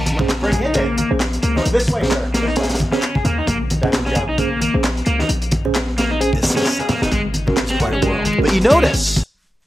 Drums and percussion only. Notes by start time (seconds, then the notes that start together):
0.06 closed hi-hat, high conga
0.19 kick, low conga
0.29 snare, clap, closed hi-hat
0.43 snare
0.52 kick, closed hi-hat
0.74 kick, closed hi-hat
0.98 closed hi-hat, high conga
1.20 snare, clap, closed hi-hat
1.33 closed hi-hat
1.43 closed hi-hat
1.56 snare, high conga
1.65 closed hi-hat
1.79 closed hi-hat
1.87 kick, closed hi-hat, high conga
2.01 snare, low conga
2.11 snare, clap, closed hi-hat
2.34 snare, closed hi-hat
2.56 snare, closed hi-hat
2.63 snare, closed hi-hat
2.69 snare, closed hi-hat
2.74 snare, closed hi-hat
2.79 kick, closed hi-hat, high conga, low conga
2.92 snare
3.02 clap, closed hi-hat
3.15 kick
3.25 closed hi-hat, high conga, low conga
3.47 kick, closed hi-hat
3.70 closed hi-hat, high conga
3.83 kick, low conga
3.93 snare, clap, closed hi-hat
4.06 snare
4.15 kick, closed hi-hat
4.38 kick, closed hi-hat
4.61 closed hi-hat, high conga
4.84 snare, clap, closed hi-hat
4.97 closed hi-hat
5.06 closed hi-hat
5.19 snare, high conga
5.29 closed hi-hat
5.42 closed hi-hat
5.51 kick, closed hi-hat, high conga
5.65 low conga
5.75 snare, clap, closed hi-hat
5.98 snare, closed hi-hat
6.21 closed hi-hat
6.33 kick
6.43 snare, closed hi-hat, high conga, low conga
6.50 snare, closed hi-hat
6.57 snare, closed hi-hat
6.62 snare, closed hi-hat
6.65 snare, clap, closed hi-hat
6.80 closed hi-hat
6.89 snare, closed hi-hat, high conga, low conga
7.02 snare, closed hi-hat
7.12 kick, closed hi-hat
7.34 closed hi-hat, high conga
7.47 kick, low conga
7.57 snare, clap, closed hi-hat
7.71 snare
7.80 kick, closed hi-hat
8.02 kick, closed hi-hat
8.25 closed hi-hat, high conga
8.48 snare, clap, closed hi-hat
8.61 closed hi-hat
8.70 closed hi-hat
8.84 snare, high conga
8.94 closed hi-hat
9.07 closed hi-hat
9.16 kick, closed hi-hat, high conga